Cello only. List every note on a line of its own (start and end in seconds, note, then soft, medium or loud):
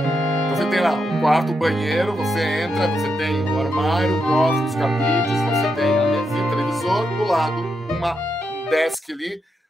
0.04 0.59 D#3 soft
0.57 1.12 G#3 soft
1.10 1.63 D#3 soft
1.64 2.10 G#2 soft
2.17 2.62 G#2 soft
2.69 3.15 G#2 soft
3.21 3.66 G2 soft
3.72 4.17 G2 soft
4.23 4.69 C3 medium
4.74 5.19 A#2 medium
5.26 5.71 A#2 medium
5.77 6.24 G#2 medium
6.30 6.77 A#2 soft
6.83 7.30 A#2 soft
7.36 7.83 A#2 soft
7.90 8.31 D#2 soft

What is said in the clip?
Então você tem lá o quarto, o banheiro, você entra, você tem o armário, o cofre, os cabides, você tem a mesinha, o televisor, do lado uma um desk ali